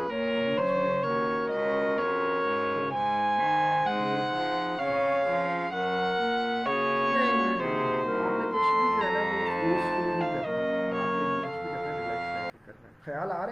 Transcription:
Already playing: B4
0.10 A#2 A#4 C#5
0.57 F#2 C5
1.03 D#2 C#4 F#4 A#4 C#5
1.50 C#2 D#5
1.98 F2 C#4 F#4 C#5
2.45 G#2
2.93 G#2 C5 G#5
3.40 D#3
3.86 G#3 C4 D#4 G#4 F#5
4.33 F3
4.79 C#3 C4 C#4 G#4 C#5 F5
5.27 F3
5.73 F#2 A#4 F#5
6.20 A#2
6.66 C#3 A#3 C#4 F#4 G#4 C#5
7.12 A#2 F#4
7.59 C3 A#3 D#4 F#4 G#4 C5
8.06 C2 A#4
8.53 F2 A4 C6
9.01 A#5
9.48 A3 D#4 F4 C5 A5
10.21 F5
10.45 F#2 A#3 C#4 A#4 D#5
10.94 C#5
11.43 F2 A4 F5
12.42 A3 C4 C5

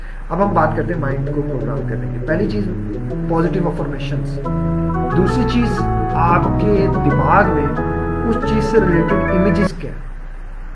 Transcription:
0.43 A2
0.94 B2
1.12 C#3
1.27 D3
1.61 C#3
1.78 B2
2.28 A2
2.45 G#2
2.95 B2
3.11 E3
3.44 D3
3.79 C#3
4.45 E2 E3 E4
4.94 F#4
5.12 B1 B2 G#4
5.28 A4
5.62 G#4
5.78 A1 A2 F#4
6.12 B1 B2
6.29 C#2 C#3 E4
6.44 B1 B2 D#4
6.61 A1 A2
6.77 B1 B2
6.95 C#2 C#3 F#4
7.11 D#2 D#3 B4
7.44 A4
7.77 E2 E3 G#4
8.42 C#2 C#3 A4
8.77 D2 D3
8.93 B4
9.10 E2 E3 E4 C#5
9.28 D5
9.61 C#5

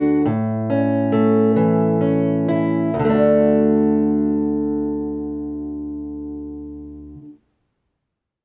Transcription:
Already playing: D2 D3 A3 D4 F#4
0.25 A2
0.70 C#4
1.12 A3
1.56 E3
2.01 C#4
2.48 E4
2.94 D2
2.99 D3
3.05 A3
3.09 D4
3.14 F#4

